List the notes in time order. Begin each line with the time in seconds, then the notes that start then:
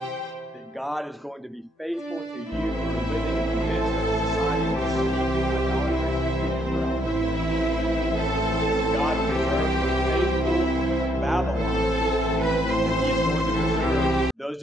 Already playing: E3 E4 G4 C5 G5
1.95 D4 D5
2.51 A1 A2 E3 C4 E4 C5 E5
3.66 A4 A5
4.77 C2 C3 G4 G5
5.91 E4 E5
6.48 C4 C5
7.04 A1 A2 E3 C4 E4 C5 E5
8.17 A4 A5
9.30 C2 C3 G4 G5
10.44 E4 E5
11.56 A1 A2 E3 C4 E4 A4 C5 E5 A5
12.43 B4 B5
12.70 C5 C6
13.55 A4 A5
13.83 C2 C3 G4 G5